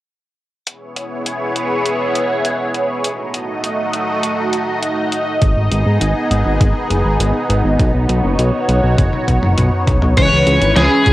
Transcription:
0.66 B3 E4 G#4 C#5, closed hi-hat
0.96 closed hi-hat
1.26 closed hi-hat
1.56 closed hi-hat
1.86 closed hi-hat
2.15 closed hi-hat
2.45 closed hi-hat
2.74 closed hi-hat
3.04 A3 D#4 F#4 D#5, closed hi-hat
3.34 closed hi-hat
3.64 closed hi-hat
3.93 closed hi-hat
4.23 closed hi-hat
4.53 closed hi-hat
4.83 closed hi-hat
5.12 closed hi-hat
5.42 G#1 B3 G#4, kick, closed hi-hat
5.57 G#1
5.72 G#1, closed hi-hat
5.86 G#2
6.01 G#1, closed hi-hat
6.31 G#1, closed hi-hat
6.46 G#1
6.61 G#1, kick, closed hi-hat
6.90 F#1, closed hi-hat
7.05 G#1
7.20 G#1, closed hi-hat
7.49 G#1, closed hi-hat
7.64 G#1
7.79 B1 F#4 C#5, kick, closed hi-hat
7.94 B1
8.09 B1, closed hi-hat
8.24 F#1
8.39 B1, closed hi-hat
8.68 B1, closed hi-hat
8.83 B1
8.98 F#1, kick, closed hi-hat, high tom
9.13 high tom
9.28 B1, kick, closed hi-hat, high tom
9.43 F#1, mid tom
9.58 B1, closed hi-hat, mid tom
9.87 B1, kick, closed hi-hat, mid tom
10.02 B1, mid tom
10.17 C#2 E3 G#3 C#4 E4 B4 C#5, kick, closed hi-hat, crash
10.32 C#2
10.47 C#2, closed hi-hat
10.61 G#1, closed hi-hat
10.76 C#2 G#4, snare, closed hi-hat
11.06 C#2, kick, closed hi-hat

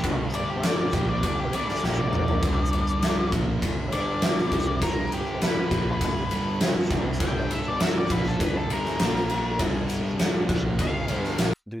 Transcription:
0.04 G1 G2 D3 G3, kick, ride
0.34 D5, ride
0.50 G4
0.63 D5, snare, ride
0.78 D5
0.93 A#1 A#2 F3 A#3 G4, kick, ride
1.09 D5
1.23 G1 G2 D3 D5, kick, ride
1.40 G4
1.53 G1 G2 D3 G3 D5, ride
1.69 D5, snare
1.83 A#1 A#2 F3 A#3 G4, snare
1.98 D5, high tom
2.13 D5, mid tom
2.28 floor tom
2.42 G1 G2 D3 G3, kick, ride
2.73 ride
3.03 snare, ride
3.32 A#1 A#2 F3 A#3, kick, ride
3.62 G1 G2 D3, kick, ride
3.92 G1 G2 D3 G3 D5, ride
4.22 snare, ride
4.38 snare
4.52 C2 C3 G3 C4, kick, ride
4.81 G1 G2 D3 G3 A#4, kick, ride
5.12 G4, ride
5.42 B4, snare, ride
5.71 A#1 A#2 F3 A#3, kick, ride
6.01 G1 G2 D3, kick, ride
6.31 G1 G2 D3 G3, ride
6.61 snare, ride
6.91 C2 C3 G3 C4, kick, ride
7.20 G1 G2 D3 G3 G5, kick, ride
7.51 E5, ride
7.68 D5
7.80 E5, snare, ride
7.98 D5
8.10 A#1 A#2 F3 A#3 B4, kick, ride
8.28 A4
8.40 G1 G2 D3 B4, kick, ride
8.57 A4
8.70 G1 G2 D3 G3 A#4, ride
8.85 snare
9.00 A#1 A#2 F3 A#3, snare, ride
9.15 snare
9.30 ride
9.59 G1 G2 D3 G3, kick, ride
9.90 ride
10.19 snare, ride
10.49 A#1 A#2 F3 A#3, kick, ride
10.79 G1 G2 D3 F5, kick, ride
11.08 G1 G2 D3 G3, ride
11.24 snare
11.38 A#1 A#2 F3 A#3, snare, ride

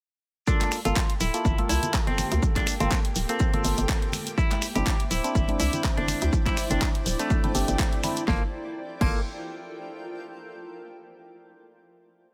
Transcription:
0.47 A#3 D4 F4 G4 A4 G5, kick, shekere, shaker
0.61 clap, closed hi-hat, high conga
0.71 finger snap, open hi-hat, high bongo, shekere, shaker
0.83 G1 A#3 F4 A4, closed hi-hat, high conga, shekere
0.96 kick, snare, clap, shekere, shaker
1.08 G5, closed hi-hat
1.20 D1 E4, open hi-hat, shaker, shekere
1.34 A#3 F4 A4, closed hi-hat, shekere
1.45 G1, kick, shekere, shaker
1.58 A#3 F4 A4, closed hi-hat, high conga
1.69 C2 E4, open hi-hat, shaker, shekere
1.83 closed hi-hat, high bongo, low conga, shekere
1.94 kick, snare, clap, shaker, shekere
2.07 G1 C4, closed hi-hat
2.18 finger snap, open hi-hat, high conga, low conga, shekere, shaker
2.32 D2, closed hi-hat, shekere
2.43 kick, shaker, shekere
2.56 D4, kick, clap, closed hi-hat, high conga
2.66 finger snap, open hi-hat, high bongo, shaker, shekere
2.80 G1 A#3 C4 F4 A4, closed hi-hat, high conga, low conga, shekere
2.91 kick, snare, clap, shaker, shekere
3.05 closed hi-hat
3.15 D1, open hi-hat, high bongo, shekere, shaker
3.29 A#3 C4 F4 A4, closed hi-hat, shekere
3.39 kick, shaker, shekere
3.53 A#3 F4 A4, closed hi-hat, high conga, low conga
3.64 G1, open hi-hat, shekere, shaker
3.77 G1, closed hi-hat, shekere
3.89 kick, snare, clap, shaker, shekere
4.02 closed hi-hat
4.12 finger snap, open hi-hat, high conga, low conga, shekere, shaker
4.27 closed hi-hat, shekere
4.38 E4 C5 E5 D6, kick, shekere, shaker
4.46 C5
4.51 clap, closed hi-hat, high conga
4.62 D5, finger snap, open hi-hat, high bongo, shaker, shekere
4.75 G1 C4 D4 E4 G4, closed hi-hat, high conga, shekere
4.86 kick, snare, clap, shaker, shekere
5.00 closed hi-hat
5.11 D1 E4, open hi-hat, shaker, shekere
5.24 C4 D4 E4, closed hi-hat, shekere
5.35 G1, kick, shaker, shekere
5.48 C4 D4 E4, closed hi-hat, high conga
5.60 C2 E4, open hi-hat, shekere, shaker
5.73 closed hi-hat, high bongo, low conga, shekere
5.84 kick, snare, clap, shekere, shaker
5.97 G1 D4, closed hi-hat
6.08 finger snap, open hi-hat, high conga, low conga, shaker, shekere
6.21 D2, closed hi-hat, shekere
6.33 kick, shaker, shekere
6.46 E4, kick, clap, closed hi-hat, high conga
6.57 finger snap, open hi-hat, high bongo, shaker, shekere
6.70 G1 C4 D4 E4, closed hi-hat, high conga, low conga, shekere
6.81 kick, snare, clap, shekere, shaker
6.95 closed hi-hat
7.06 D1, open hi-hat, high bongo, shaker, shekere
7.19 A3 C4 D4 E4, closed hi-hat, shekere
7.30 kick, shekere, shaker
7.44 C4 D4 E4, closed hi-hat, high conga, low conga
7.55 G1 C4 D4 G4, open hi-hat, shekere, shaker
7.68 G1, closed hi-hat, shekere
7.79 kick, snare, clap, shekere, shaker
7.93 closed hi-hat
8.03 C4 D4 E4, finger snap, open hi-hat, high conga, low conga, shekere, shaker
8.17 closed hi-hat, shekere
8.28 G1 A#3 F4 A4, kick, snare
8.36 A4
8.44 A#4
8.50 G5
9.01 G1 A#3 F4 A4, kick, crash

